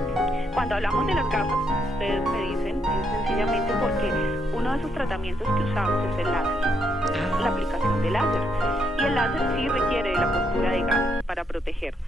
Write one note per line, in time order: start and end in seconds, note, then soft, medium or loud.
0.00 0.20 E2 medium
0.00 0.14 E3 soft
0.00 0.14 C#4 medium
0.00 0.14 G#4 medium
0.00 0.20 G#5 medium
0.00 0.17 C#6 medium
0.16 0.51 E3 soft
0.16 0.51 C#4 soft
0.16 0.52 G#4 soft
0.16 0.54 F#5 medium
0.53 0.92 F2 medium
0.53 0.92 G#5 medium
0.90 1.29 D#3 medium
0.90 1.29 C4 medium
0.90 1.29 G#4 medium
0.90 1.12 C6 medium
1.11 1.32 A#5 medium
1.31 1.66 D#3 soft
1.31 1.66 C4 medium
1.31 1.67 G#4 medium
1.31 1.51 G#5 medium
1.49 1.69 C6 medium
1.67 2.07 C#2 medium
1.67 2.27 A#5 medium
2.08 2.44 F3 medium
2.08 2.44 C#4 medium
2.08 2.44 G#4 medium
2.26 2.46 C#6 medium
2.48 2.82 F3 soft
2.48 2.83 C#4 soft
2.48 2.83 G#4 medium
2.84 3.26 C#2 medium
2.84 3.05 A#5 loud
3.04 3.26 G#5 medium
3.26 3.66 A#3 soft
3.26 3.67 D#4 medium
3.26 3.67 G4 medium
3.26 3.48 G5 medium
3.47 3.69 F5 medium
3.69 4.11 C2 medium
3.69 4.08 G#3 soft
3.69 4.08 D#4 soft
3.69 4.09 G#4 soft
3.69 3.83 D#5 medium
3.82 3.96 C#5 medium
3.96 4.08 C5 medium
4.10 4.44 D#3 soft
4.10 4.49 D#4 soft
4.10 4.49 G4 soft
4.10 4.57 C5 medium
4.56 4.90 A#2 soft
4.56 5.24 A#4 medium
5.04 5.33 D#2 soft
5.45 5.86 G#1 medium
5.45 5.86 G#2 medium
5.45 5.84 C5 medium
5.45 5.86 C6 medium
5.85 6.23 C4 soft
5.85 6.24 D#4 soft
5.85 6.24 G#4 medium
5.85 6.24 D#5 medium
5.85 6.26 D#6 medium
6.25 6.61 C4 soft
6.25 6.62 D#4 soft
6.25 6.62 G#4 soft
6.25 6.44 F5 medium
6.25 6.45 F6 medium
6.44 6.63 D#5 medium
6.44 6.64 D#6 medium
6.62 7.03 G1 medium
6.62 7.03 G2 medium
6.62 6.82 G5 medium
6.62 6.83 G6 medium
6.81 7.02 F5 medium
6.81 7.03 F6 medium
7.02 7.41 C#4 soft
7.02 7.41 D#4 soft
7.02 7.41 A#4 soft
7.02 7.32 D#5 medium
7.02 7.34 D#6 medium
7.32 7.44 C#6 medium
7.42 7.79 C#4 soft
7.42 7.80 D#4 soft
7.42 7.80 A#4 medium
7.42 7.82 A#5 medium
7.81 8.22 G#1 medium
7.81 8.22 G#2 medium
7.81 8.20 C5 medium
7.81 8.22 C6 medium
8.20 8.59 C4 soft
8.20 8.59 D#4 medium
8.20 8.59 G#4 medium
8.20 8.59 D#5 medium
8.20 8.62 D#6 medium
8.61 8.97 C4 soft
8.61 8.98 D#4 soft
8.61 8.98 G#4 medium
8.61 8.80 F5 medium
8.61 8.81 F6 medium
8.80 8.99 D#5 medium
8.80 9.00 D#6 medium
8.99 9.39 C1 medium
8.99 9.39 C2 medium
8.99 9.18 G#5 medium
8.99 9.19 G#6 medium
9.18 9.38 G5 medium
9.18 9.39 G6 medium
9.38 9.76 C4 medium
9.38 9.76 D#4 medium
9.38 9.76 G#4 medium
9.38 9.68 F5 medium
9.38 9.69 F6 medium
9.69 9.77 D#6 medium
9.78 10.13 C4 soft
9.78 10.13 D#4 soft
9.78 10.13 G#4 medium
9.78 10.14 D#5 medium
9.78 10.15 D#6 medium
10.14 10.53 C#1 medium
10.14 10.53 C#2 medium
10.14 10.33 F5 medium
10.14 10.32 F6 loud
10.33 10.89 F5 medium
10.33 10.92 F6 medium
10.54 10.89 A#3 medium
10.54 10.89 C#4 medium
10.54 10.89 A#4 medium
10.91 11.21 A#3 soft
10.91 11.21 C#4 medium
10.91 11.21 A#4 medium
10.91 11.21 G#5 medium
10.91 11.21 G#6 loud